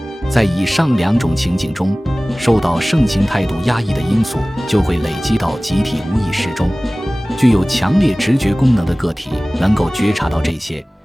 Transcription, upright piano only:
0.00 0.10 A#3 medium
0.00 0.11 D4 medium
0.00 0.11 G4 medium
0.21 0.39 C4 medium
0.21 0.39 D#4 medium
0.21 0.40 G4 medium
0.57 0.74 C4 medium
0.57 0.74 D#4 medium
0.57 0.74 G4 medium
0.91 1.03 C4 medium
0.91 1.03 D#4 medium
0.91 1.03 G4 medium
1.15 1.32 C4 medium
1.15 1.32 D#4 medium
1.15 1.32 G4 medium
1.49 1.66 C4 medium
1.49 1.66 D#4 medium
1.49 1.67 G4 medium
1.83 1.95 C4 medium
1.83 1.95 D#4 medium
1.83 1.95 G4 medium
2.06 2.23 C4 medium
2.06 2.23 D#4 medium
2.06 2.23 G4 medium
2.41 2.58 C4 medium
2.41 2.58 D#4 medium
2.41 2.58 G4 medium
2.75 2.86 C4 medium
2.75 2.87 D#4 medium
2.75 2.87 G4 medium
2.98 3.15 A#3 medium
2.98 3.15 D4 medium
2.98 3.15 G4 medium
3.31 3.49 A#3 medium
3.31 3.49 D4 medium
3.31 3.49 G4 medium
3.66 3.77 A#3 medium
3.66 3.77 D4 medium
3.66 3.78 G4 medium
3.89 4.06 C4 medium
3.89 4.06 D#4 medium
3.89 4.06 G4 medium
4.23 4.40 C4 medium
4.23 4.40 D#4 medium
4.23 4.40 G4 medium
4.57 4.68 C4 medium
4.57 4.68 D#4 medium
4.57 4.68 G4 medium
4.80 4.97 A3 medium
4.80 4.97 D4 medium
4.80 4.97 F#4 medium
5.14 5.31 A3 medium
5.14 5.31 D4 medium
5.14 5.31 F#4 medium
5.47 5.59 A3 medium
5.47 5.59 D4 medium
5.47 5.59 A4 medium
5.70 5.87 C4 medium
5.70 5.87 D#4 medium
5.70 5.88 G4 medium
6.04 6.21 C4 medium
6.04 6.21 D#4 soft
6.04 6.22 G4 medium
6.37 6.49 C4 medium
6.37 6.49 D#4 medium
6.37 6.50 G4 medium
6.60 6.77 A#3 medium
6.60 6.77 D4 medium
6.60 6.78 G4 medium
6.94 7.11 A#3 medium
6.94 7.12 D4 medium
6.94 7.12 G4 medium
7.28 7.40 A#3 medium
7.28 7.40 D4 medium
7.28 7.40 G4 medium
7.49 7.67 C4 medium
7.49 7.68 D#4 medium
7.49 7.68 G4 medium
7.84 8.01 C4 medium
7.84 8.02 D#4 medium
7.84 8.02 G4 medium
8.18 8.30 C4 medium
8.18 8.30 D#4 medium
8.18 8.30 G4 medium
8.41 8.58 C4 medium
8.41 8.58 D#4 medium
8.41 8.58 G4 medium
8.74 8.86 C4 medium
8.74 8.86 D#4 medium
8.74 8.87 G4 medium
9.30 9.48 A3 medium
9.30 9.48 D4 medium
9.30 9.48 F#4 medium
9.64 9.82 A3 medium
9.64 9.82 D4 medium
9.64 9.82 A4 medium
9.99 10.10 A3 medium
9.99 10.10 D4 medium
9.99 10.10 F#4 medium
10.21 10.38 A3 medium
10.21 10.38 D4 medium
10.21 10.39 F#4 medium

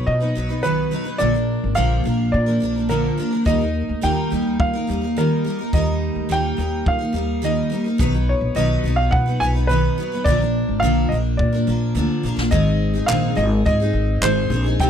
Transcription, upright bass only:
0.07 0.30 B2 loud
0.36 0.82 B1 medium
1.21 1.55 A#1 medium
1.64 1.75 G#1 medium
1.78 2.01 A#1 medium
2.06 2.28 A#1 medium
2.34 2.57 A#2 medium
2.62 3.08 A#1 medium
3.46 3.81 D#2 medium
3.89 4.01 D2 medium
4.03 4.27 D#2 medium
4.32 4.55 D#2 medium
4.60 4.83 D#3 medium
4.89 5.35 D#2 medium
5.73 6.08 D#2 medium
6.15 6.27 D2 medium
6.30 6.53 D#2 medium
6.58 6.81 D#2 medium
6.87 7.10 D#3 loud
7.14 7.61 D#2 medium
7.99 8.34 B1 loud
8.41 8.53 A#1 medium
8.55 8.79 B1 medium
8.83 9.07 B1 medium
9.12 9.36 B2 loud
9.40 9.87 B1 medium
10.26 10.61 A#1 medium
10.68 10.80 G#1 medium
10.82 11.06 A#1 medium
11.12 11.35 A#1 medium
11.40 11.63 A#2 medium
11.67 11.91 A#1 medium
11.95 12.07 D2 medium
12.23 12.35 A#1 medium
12.37 12.49 A#1 medium
12.53 12.99 G#1 medium
13.08 13.32 A#1 medium
13.37 13.61 G#1 loud
13.66 13.90 G#2 medium
13.93 14.17 G#1 medium
14.22 14.45 G#1 medium
14.50 14.74 A#1 medium
14.80 14.89 C2 loud

